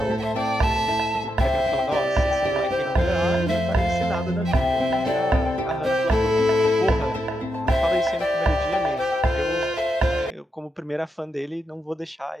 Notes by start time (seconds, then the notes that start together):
Already playing: A2 A4 C5
0.09 A3 E4 C5 E5 A5
0.19 C5 E5 G5 A5
0.23 E4 C5
0.35 C4 E4 A4 C5 D5 E5 G5 A5
0.48 bombo rim
0.60 A3 E4 C5 E5 A5, bombo rim, bombo low
0.75 E4 C5 A5
0.88 E4 A4 C5 E5 A5
1.00 bombo rim
1.15 A3 E4 C5 E5 A5
1.27 E4 C5 A5
1.38 C3 E4 G4 C5 E5 G5, bombo rim, bombo low
1.65 E4 C5 E5 G5
1.78 E4 C5 G5
1.91 E4 G4 C5 D5 E5 G5
2.17 E4 C5 E5 G5, bombo rim, bombo low
2.30 E4 C5 G5
2.44 E4 G4 C5 E5 G5, bombo rim
2.56 bombo rim
2.70 E4 G4 C5 E5 G5
2.84 E4 C5 G5
2.95 F2 F4 A4 C5 F5, bombo rim, bombo low
3.22 F3 A4 C5 F5
3.34 C5 F5, bombo rim
3.48 A3 A4 C5 E5 F5
3.74 F3 A4 C5 F5, bombo rim, bombo low
3.89 C5 F5
4.01 C4 A4 C5 F5, bombo rim
4.14 bombo rim
4.27 F3 A4 C5 F5
4.41 C5 F5
4.45 E5 G5
4.53 C3 E4 G4 C5 E5 G5, bombo rim, bombo low
4.79 C4 E4 C5 E5 G5
4.92 E4 C5 G5, bombo rim
5.05 E4 G4 A4 C5 D5 E5 G5
5.32 C4 E4 C5 E5 G5, bombo rim, bombo low
5.45 E4 C5 G5
5.58 E4 G4 C5 E5 G5, bombo rim
5.71 bombo rim
5.84 C4 E4 G4 C5 E5 G5
5.98 E4 C5 G5
6.10 A2 E4 A4 C5 E5 A5, bombo rim, bombo low
6.24 bombo rim
6.36 C4 E4 C5 E5 A5, bombo rim
6.49 E4 C5 A5, bombo rim
6.64 E4 A4 C5 E5 A5
6.76 bombo rim
6.88 C4 E4 C5 E5 A5, bombo rim, bombo low
7.02 E4 C5 A5, bombo rim
7.14 E4 A4 C5 E5 A5
7.28 bombo rim
7.40 C4 E4 C5 E5 A5
7.54 E4 C5 A5, bombo rim
7.67 E4 G4 C5 E5 G5, bombo rim, bombo low
7.93 E4 C5 E5 G5
8.07 E4 C5 G5, bombo rim
8.19 E4 G4 C5 D5 E5 G5
8.45 E4 C5 E5 G5, bombo rim, bombo low
8.59 E4 C5 G5
8.72 E4 G4 C5 E5 G5, bombo rim
8.85 bombo rim
8.98 E4 G4 C5 E5 G5
9.12 E4 C5 G5
9.24 F4 A4 C5 F5, bombo rim, bombo low
9.50 A4 C5 F5
9.63 C5 F5, bombo rim
9.75 A4 C5 E5 F5
10.01 F4 A4 C5 F5, bombo rim, bombo low
10.16 C5
10.27 A4